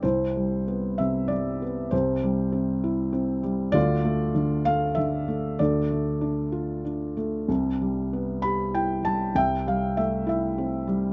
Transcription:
<<
  \new Staff \with { instrumentName = "Felt piano" } { \time 3/4 \key c \major \tempo 4 = 98 << { c''4 r8 e''8 d''4 | c''2~ c''8 r8 | d''4 r8 f''8 e''4 | d''2~ d''8 r8 |
r4. b''8 g''8 a''8 | g''8 f''8 e''8 e''4 r8 | } \\ { e'4. r4. | g'2~ g'8 r8 | f'4. r4. | a'2~ a'8 r8 |
r2. | e''4. r4. | } >> }
  \new Staff \with { instrumentName = "Felt piano" } { \clef bass \time 3/4 \key c \major <c, c>8 g8 b8 c8 g8 b8 | <c, c>8 g8 c'8 e'8 c'8 g8 | <d, d>8 a8 d8 a8 d8 a8 | <d, d>8 a8 d'8 f'8 d'8 a8 |
<c, c>8 g8 b8 g'8 e'8 g8 | <c, c>8 g8 a8 e'8 c'8 g8 | }
>>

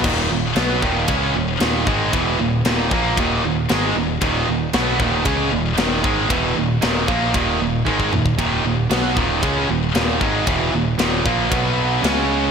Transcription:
<<
  \new Staff \with { instrumentName = "Distorted electric guitar" } { \clef bass \time 4/4 \key ees \phrygian \tempo 4 = 115 <ees, bes, ees>8 <ees, bes,>8 <ces ges ces'>8 <ees, bes, ees>8 <des aes des'>8 <ees, bes,>8 <ees, bes, ees>8 <aes, ees aes>8 | <fes, ces fes>8 <ees, bes,>8 <ees, bes, ees>8 <bes, f bes>8 <ees, bes, ees>8 <ees, bes,>8 <aes, ees aes>8 <ees, bes,>8 | <ees, bes, ees>8 <ees, bes,>8 <ces ges ces'>8 <ees, bes, ees>8 <des aes des'>8 <ees, bes,>8 <ees, bes, ees>8 <aes, ees aes>8 | <fes, ces fes>8 <ees, bes,>8 <ees, bes, ees>8 <bes, f bes>8 <ees, bes, ees>8 <ees, bes,>8 <aes, ees aes>8 <ees, bes,>8 |
<ees, bes, ees>8 <ees, bes,>8 <ces ges ces'>8 <ees, bes, ees>8 <des aes des'>8 <ees, bes,>8 <ees, bes, ees>8 <aes, ees aes>8 | <fes, ces fes>8 <ees, bes,>8 <ees, bes, ees>8 <bes, f bes>8 <b, fis b>4 <des aes des'>4 | }
  \new Staff \with { instrumentName = "Distorted electric guitar" } { \clef bass \time 4/4 \key ees \phrygian <ees, bes, ees>8 <ees, bes,>8 <ces ges ces'>8 <ees, bes, ees>8 <des aes des'>8 <ees, bes,>8 <ees, bes, ees>8 <aes, ees aes>8 | <fes, ces fes>8 <ees, bes,>8 <ees, bes, ees>8 <bes, f bes>8 <ees, bes, ees>8 <ees, bes,>8 <aes, ees aes>8 <ees, bes,>8 | <ees, bes, ees>8 <ees, bes,>8 <ces ges ces'>8 <ees, bes, ees>8 <des aes des'>8 <ees, bes,>8 <ees, bes, ees>8 <aes, ees aes>8 | <fes, ces fes>8 <ees, bes,>8 <ees, bes, ees>8 <bes, f bes>8 <ees, bes, ees>8 <ees, bes,>8 <aes, ees aes>8 <ees, bes,>8 |
<ees, bes, ees>8 <ees, bes,>8 <ces ges ces'>8 <ees, bes, ees>8 <des aes des'>8 <ees, bes,>8 <ees, bes, ees>8 <aes, ees aes>8 | <fes, ces fes>8 <ees, bes,>8 <ees, bes, ees>8 <bes, f bes>8 <b, fis b>4 <des aes des'>4 | }
  \new Staff \with { instrumentName = "Picked electric bass" } { \clef bass \time 4/4 \key ees \phrygian ees,,8 ees,,8 ces,8 ees,,8 des,8 ees,,8 ees,,8 aes,,8 | fes,,8 ees,,8 ees,,8 bes,,8 ees,,8 ees,,8 aes,,8 ees,,8 | ees,,8 ees,,8 ces,8 ees,,8 des,8 ees,,8 ees,,8 aes,,8 | fes,,8 ees,,8 ees,,8 bes,,8 ees,,8 ees,,8 aes,,8 ees,,8 |
ees,,8 ees,,8 ces,8 ees,,8 des,8 ees,,8 ees,,8 aes,,8 | fes,,8 ees,,8 ees,,8 bes,,8 b,,4 des,4 | }
  \new DrumStaff \with { instrumentName = "Drums" } \drummode { \time 4/4 <cymc bd>4 <rb sn>8 bd8 <bd rb>4 <rb sn>8 bd8 | <bd rb>4 <rb sn>8 bd8 <bd rb>4 <rb sn>4 | <bd rb>4 <rb sn>8 bd8 <bd rb>4 <rb sn>8 bd8 | <bd rb>4 <rb sn>8 bd8 <bd rb>4 bd16 bd16 toml16 bd16 |
<bd rb>4 <rb sn>8 bd8 <bd rb>4 <rb sn>8 bd8 | <bd rb>4 <rb sn>8 bd8 <bd rb>4 <rb sn>4 | }
>>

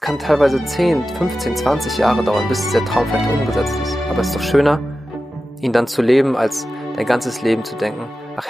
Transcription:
<<
  \new Staff \with { instrumentName = "Violin section" } { \time 6/8 \key d \major \tempo 4. = 99 b''8 a''8 g''8 fis''4 e''8 | fis''4 g''8 a''4. | b''8. cis'''16 b''8 a''8 fis''8 e''8 | d''2~ d''8 r8 |
r4 a'8 r4 b'8 | a'2.~ | a'2. | }
  \new Staff \with { instrumentName = "Violin section" } { \time 6/8 \key d \major r4. a'4. | b'4. a'4. | g'4. e'4. | fis'2~ fis'16 r8. |
r4 fis'8 r4 g'8 | fis'2.~ | fis'2. | }
  \new Staff \with { instrumentName = "Viola section" } { \time 6/8 \key d \major << { a'2. | fis'2. | fis'4. e'4. | fis'2~ fis'8 r8 |
r2. | r2. | r2. | } \\ { d8 fis8 a8 d'8 a8 fis8 | d8 fis8 a8 d'8 a8 fis8 | d'4. cis'4. | d'2~ d'8 r8 |
r4 d'8 r4 d'8 | d'2.~ | d'2. | } >> }
  \new Staff \with { instrumentName = "Cello section" } { \clef bass \time 6/8 \key d \major d,2.~ | d,2. | g,4. a,4. | d4. fis8 e8 d8 |
d4. d4. | d2.~ | d2. | }
  \new Staff \with { instrumentName = "Double bass section" } { \clef bass \time 6/8 \key d \major d,2.~ | d,2. | g,,4. a,,4. | d,2~ d,8 r8 |
r2. | r2. | r2. | }
>>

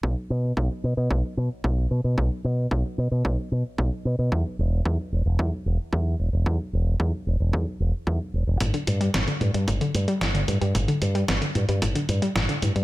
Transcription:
<<
  \new Staff \with { instrumentName = "Synth arpeggio sound" } { \clef bass \time 4/4 \key g \lydian \tempo 4 = 112 r1 | r1 | r1 | r1 |
a,16 d16 a,16 g16 a,16 d16 a,16 g16 a,16 d16 a,16 g16 a,16 d16 a,16 g16 | a,16 d16 a,16 g16 a,16 d16 a,16 g16 a,16 d16 a,16 g16 a,16 d16 a,16 g16 | }
  \new Staff \with { instrumentName = "Fingered electric bass" } { \clef bass \time 4/4 \key g \lydian b,,16 r16 b,8 b,,16 r16 b,16 b,16 b,,16 r16 b,16 r16 b,,8 b,16 b,16 | b,,16 r16 b,8 b,,16 r16 b,16 b,16 b,,16 r16 b,16 r16 b,,16 r16 b,16 b,16 | e,16 r16 e,,8 e,16 r16 e,,16 e,,16 e,16 r16 e,,16 r16 e,8 e,,16 e,,16 | e,16 r16 e,,8 e,16 r16 e,,16 e,,16 e,16 r16 e,,16 r16 e,16 r16 e,,16 e,,16 |
g,,16 r16 g,8 g,,16 r16 g,16 g,16 g,,16 r16 g,16 r16 g,,8 g,16 g,16 | g,,16 r16 g,8 g,,16 r16 g,16 g,16 g,,16 r16 g,16 r16 g,,16 r16 g,16 g,16 | }
  \new DrumStaff \with { instrumentName = "Drums" } \drummode { \time 4/4 bd4 bd4 bd4 bd4 | bd4 bd4 bd4 bd4 | bd4 bd4 bd4 bd4 | bd4 bd4 bd4 bd4 |
<hh bd>16 hh16 hh16 hh16 <hh bd sn>16 hh16 hh16 hh16 <hh bd>16 hh16 hh16 hh16 <hh bd sn>16 hh16 hh16 hh16 | <hh bd>16 hh16 hh16 hh16 <hh bd sn>16 hh16 hh16 hh16 <hh bd>16 hh16 hh16 hh16 <hh bd sn>16 hh16 hh16 hh16 | }
>>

